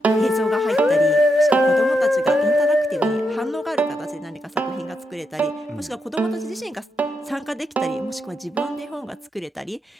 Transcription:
<<
  \new Staff \with { instrumentName = "Shakuhachi" } { \time 4/4 \tempo 4 = 76 a'4 d''4 c''4 d''4 | a'4 r2. | r1 | }
  \new Staff \with { instrumentName = "Shamisen" } { \time 4/4 a4 d'4 c'4 d'4 | a4 d'4 c'4 d'4 | a4 d'4 c'4 d'4 | }
>>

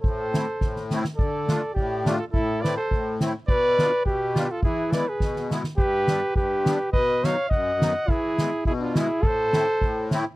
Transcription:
<<
  \new Staff \with { instrumentName = "Trumpet" } { \time 2/4 \key a \minor \tempo 4 = 104 c''4. r8 | d''4 d''8. a'16 | a'8 d''16 c''8. r8 | d''4 b'8. a'16 |
gis'8 d''16 b'8. r8 | b'4 b'4 | dis''8 f''8 fis''4 | gis'4 gis'16 f'16 gis'8 |
c''4. r8 | }
  \new Staff \with { instrumentName = "Flugelhorn" } { \time 2/4 \key a \minor a'4. r8 | a'4 g'8. f'16 | e'8 b'16 a'8. r8 | b'4 g'8. f'16 |
e'8 b'16 gis'8. r8 | g'4 g'4 | b'8 cis''8 dis''4 | e'4 e'16 d'16 e'8 |
a'4. r8 | }
  \new Staff \with { instrumentName = "Accordion" } { \time 2/4 \key a \minor r8 <a c' e'>8 r8 <a c' e'>8 | r8 <a d' f'>8 r8 <a d' f'>8 | r8 <a c' e'>8 r8 <a c' e'>8 | r8 <b d' f'>8 r8 <b d' f'>8 |
r8 <gis b e'>8 r8 <gis b e'>8 | r8 <g b d'>8 r8 <g b d'>8 | r8 <fis b dis'>8 r8 <fis b dis'>8 | r8 <gis b e'>8 r8 <gis b e'>8 |
r8 <a c' e'>8 r8 <a c' e'>8 | }
  \new Staff \with { instrumentName = "Accordion" } { \clef bass \time 2/4 \key a \minor a,4 a,4 | d4 a,4 | a,4 a,4 | b,4 b,4 |
e4 b,4 | g,4 g,4 | b,4 fis,4 | e4 b,4 |
a,4 a,4 | }
  \new DrumStaff \with { instrumentName = "Drums" } \drummode { \time 2/4 bd8 <hhp sn>8 <bd sn>16 sn16 <hhp sn>16 sn16 | bd8 <hhp sn>8 bd8 <hhp sn>8 | bd8 <hhp sn>8 bd8 <hhp sn>8 | bd8 <hhp sn>8 bd8 <hhp sn>8 |
bd8 <hhp sn>8 <bd sn>16 sn16 <hhp sn>16 sn16 | bd8 <hhp sn>8 bd8 <hhp sn>8 | bd8 <hhp sn>8 bd8 <hhp sn>8 | bd8 <hhp sn>8 bd8 <hhp sn>8 |
bd8 <hhp sn>8 bd8 <hhp sn>8 | }
>>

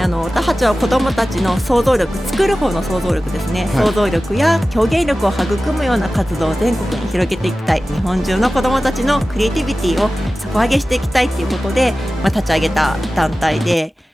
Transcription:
<<
  \new Staff \with { instrumentName = "Supersaw synth" } { \time 4/4 \key a \dorian \tempo 4 = 157 <g c' a' b'>8. <g c' e' a' c''>8 <g c' e' a' b'>8 <g c' e' a' b'>8. <g c' e' a' d''>8. <g c' e' a' c''>8. | <g c' d' a' d''>8. <g c' d' a' e''>8 <g c' d' a' d''>8 <g c' d' a' c''>8. <g c' d' a' fis''>8. <g c' d' a' e''>8. | r8. <g b e' a' e''>8 <g b e' a' d''>8 <g b e' a' b'>8. <g b e' a' g''>8. <g b e' a' e''>8. | r8. <g c' e' b' e''>8 <g c' e' b' d''>8 <g c' e' b' d''>8. <g c' e' b' g''>8. <g c' e' a' c''>8. |
<g c' e' a' b'>8. <g c' e' a' c''>8 <g c' e' a' b'>8 <g c' e' a' b'>8. r16 <g c' e' a' b'>8 <g c' e' a' d''>16 r8 | <g c' d' a' d''>8. <g c' d' a' e''>8 <g c' d' a' d''>8 <g c' d' a' c''>8. <g c' d' a' fis''>8. <g c' d' a' e''>8. | b8. <g b e' a' e''>8 <g b e' a' d''>8 <g b e' a' b'>8. <g b e' a' g''>8. <g b e' a' e''>8. | r8. <g c' e' b' e''>8 <g c' e' b' d''>8 <g c' e' b' d''>8. <g c' e' b' g''>8. <g c' e' a' c''>8. |
<c' b'>8. <g c' e' a' c''>8 <g c' e' a' b'>8 <g c' e' a' b'>8. r16 <g c' e' a' b'>8 <g c' e' a' d''>16 r8 | }
  \new Staff \with { instrumentName = "Detuned saw bass" } { \clef bass \time 4/4 \key a \dorian a,,8. a,,8 a,,8 a,,8. a,,8. a,,8. | d,,8. d,,8 d,,8 d,,8. d,,8. d,,8. | g,,8. g,,8 g,,8 g,,8. g,,8. g,8. | c,8. c,8 c,8 c,8. c,8. a,,8. |
a,,8. a,,8 a,,8 a,,4 a,,8 a,8. | d,,8. d,,8 d,,8 d,,8. d,,8. d,,8. | g,,8. g,,8 g,,8 g,,8. g,,8. g,,8. | c,8. c,8 c,8 c,8. c,8. a,,8. |
a,,8. a,,8 a,,8 a,,4 a,,8 a,8. | }
  \new DrumStaff \with { instrumentName = "Drums" } \drummode { \time 4/4 <hh bd>8 hh8 hh8 hho8 <hh sn>16 sn16 <hh sn>16 <bd sn>16 <hh sn>8 <hh sn>16 sn16 | <hh bd>8 hh16 bd16 hh8 hho8 <hh sn>8 hh8 hh8 hh8 | <hh bd>8 hh8 hh8 hho8 <hh sn>8 hh16 <bd sn>16 hh8 hh8 | <hh bd>8 hh16 bd16 hh8 hho8 <hh sn>8 hh8 hh8 hh8 |
<hh bd>8 hh8 hh8 hho8 <hh sn>8 hh16 <bd sn>16 hh8 hh8 | <hh bd>8 hh16 bd16 hh8 hho8 <hh sn>8 hh8 hh8 hh8 | <hh bd>8 hh8 hh8 hho8 <hh sn>8 hh16 <bd sn>16 hh8 hh8 | <hh bd>8 hh16 bd16 hh8 hho8 <hh sn>8 hh8 hh8 hh8 |
<hh bd>8 hh8 hh8 hho8 <hh sn>8 hh16 <bd sn>16 hh16 sn16 <hh sn>16 sn16 | }
>>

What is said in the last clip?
あの私たちは子どもたちの想像力作る方の想像力ですね、はい。想像力や表現力を育むような活動を全国に広げていきたい日本中の子どもたちのクリエイティビティを底上げしていきたいっていうことで、まあ、立ち上げた団体で、